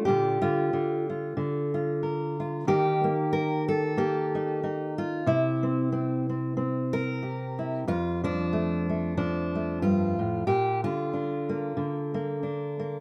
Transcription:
0.05 0.43 A#2 medium
0.05 0.41 D3 soft
0.05 0.40 F4 medium
0.05 1.07 G4 loud
0.42 0.71 D3 medium
0.42 1.07 F4 medium
0.73 1.36 D3 soft
1.10 1.73 F4 soft
1.37 2.67 D3 medium
1.74 2.38 F4 soft
2.03 3.32 A#4 soft
2.40 2.64 F4 soft
2.67 5.24 D#3 medium
2.67 3.04 A#3 medium
2.67 4.34 D#4 soft
2.67 3.97 G4 loud
3.04 3.97 A#3 medium
3.33 3.68 A#4 loud
3.68 4.62 A4 loud
3.97 5.24 A#3 medium
3.97 4.98 G4 medium
4.35 4.62 D#4 soft
4.63 5.24 D#4 soft
4.98 5.27 F4 medium
5.26 7.83 C3 medium
5.26 7.22 E4 medium
5.63 5.92 C4 medium
5.92 6.29 C4 soft
6.29 6.56 C4 soft
6.57 7.83 C4 medium
6.93 7.87 A#4 loud
7.22 7.84 G4 soft
7.59 7.84 E4 soft
7.88 10.44 F2 medium
7.88 8.24 F4 loud
8.24 9.17 F3 medium
8.24 9.16 D4 medium
8.53 8.88 A3 soft
8.89 9.54 A3 soft
9.17 10.44 F3 medium
9.17 9.82 D4 medium
9.55 10.45 A3 soft
9.82 10.18 G2 medium
9.82 10.47 F4 medium
10.19 10.47 A2 medium
10.47 10.84 A#2 medium
10.47 10.83 G4 loud
10.84 11.76 D3 medium
10.84 12.13 F4 medium
11.13 12.42 D4 soft
11.49 12.14 A#3 soft
11.77 13.01 D3 medium
12.14 12.79 A#3 medium
12.43 13.01 D4 soft
12.80 13.01 A#3 soft

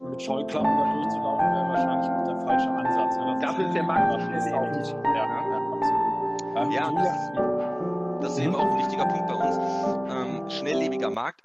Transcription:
0.00 0.63 F2 soft
0.00 0.27 A3 soft
0.00 0.69 C4 soft
0.00 0.69 F4 soft
0.00 0.27 C5 medium
0.27 0.66 A3 soft
0.59 3.90 A1 soft
0.64 1.39 A5 medium
1.02 1.62 A2 soft
1.39 2.00 F3 soft
1.39 1.76 G5 medium
1.74 2.36 C4 soft
1.74 2.49 F5 medium
2.15 2.73 F4 soft
2.49 3.10 C4 soft
2.49 2.87 G5 medium
2.85 3.46 F4 soft
2.85 3.96 A5 medium
3.25 3.83 C4 soft
3.61 3.97 F3 soft
3.96 7.34 A#1 soft
3.96 5.06 G5 medium
4.34 4.92 A#2 soft
4.70 5.29 D3 soft
5.05 5.67 D4 soft
5.05 5.81 A#5 medium
5.45 6.05 G4 soft
5.82 6.43 D4 soft
5.82 6.97 A5 medium
6.20 6.81 G4 soft
6.59 7.22 D4 soft
6.96 7.38 D3 soft
6.96 7.37 G5 medium
7.37 8.56 B1 soft
7.37 8.59 D5 medium
7.80 8.44 F3 soft
8.20 8.56 D4 soft
8.20 8.56 G#4 soft
8.59 9.81 C2 soft
8.59 9.00 A5 medium
9.00 9.67 F3 soft
9.00 9.41 G5 medium
9.41 9.80 C4 soft
9.41 9.81 A4 soft
9.41 9.84 F5 medium
9.83 11.14 C2 soft
9.83 10.71 D5 medium
10.29 11.00 E3 soft
10.71 11.14 C4 soft
10.71 11.14 G4 soft
10.71 11.14 E5 soft

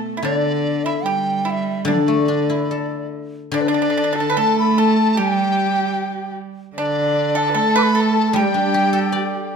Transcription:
0.00 0.25 B2 medium
0.17 0.24 E4 soft
0.23 1.84 D3 medium
0.23 1.02 D3 medium
0.23 0.82 D4 medium
0.23 0.35 C#5 medium
0.35 0.86 D5 medium
0.85 1.05 E4 medium
0.85 1.06 E5 medium
1.04 1.88 G3 medium
1.04 1.43 G4 medium
1.04 1.46 G5 medium
1.45 1.84 E4 medium
1.45 1.51 G5 medium
1.50 1.86 E5 medium
1.85 3.50 D3 medium
1.85 3.12 D3 medium
1.85 3.09 D4 medium
1.85 3.08 D5 medium
2.08 3.75 A3 soft
2.28 3.95 D4 soft
2.50 4.16 E4 soft
2.71 4.37 A4 soft
3.52 5.96 D3 medium
3.52 3.67 D3 medium
3.52 3.66 D4 medium
3.52 3.67 D4 medium
3.52 3.62 D5 medium
3.61 3.70 B4 medium
3.68 4.38 D3 medium
3.68 3.73 D4 medium
3.68 4.17 D4 medium
3.68 4.16 D5 medium
3.74 3.81 D4 medium
3.82 3.89 D4 medium
3.90 3.96 D4 medium
3.98 4.03 D4 medium
4.04 4.11 D4 medium
4.13 4.19 D4 medium
4.13 4.34 A4 medium
4.18 4.27 D4 medium
4.18 4.36 A5 medium
4.30 4.36 B4 medium
4.34 5.20 A3 medium
4.34 4.73 A4 medium
4.34 4.74 A4 medium
4.39 4.57 A5 loud
4.59 4.80 B5 medium
4.77 5.14 A4 medium
4.77 5.15 A4 medium
4.77 5.21 A5 medium
5.17 6.37 G3 medium
5.17 6.33 G4 medium
5.17 6.38 G5 loud
6.76 7.56 D3 medium
6.76 7.51 D4 medium
6.76 7.33 D4 medium
6.76 7.39 D5 medium
7.35 7.53 A4 medium
7.35 7.56 A5 loud
7.50 7.58 B4 medium
7.54 8.36 A3 medium
7.54 7.74 A4 medium
7.54 7.94 A4 medium
7.54 7.79 A5 loud
7.76 7.94 B4 medium
7.76 7.84 D6 loud
7.83 7.97 B5 loud
7.95 8.32 A4 medium
7.95 8.28 A4 medium
7.95 8.02 B5 medium
8.01 8.40 A5 medium
8.28 8.36 A4 medium
8.33 9.55 G3 medium
8.33 9.52 G3 medium
8.33 9.52 G4 medium
8.33 9.49 G4 medium
8.38 9.54 G5 medium
8.54 9.55 D4 soft
8.74 9.55 G4 soft
8.93 9.55 A4 medium
9.12 9.55 D5 soft

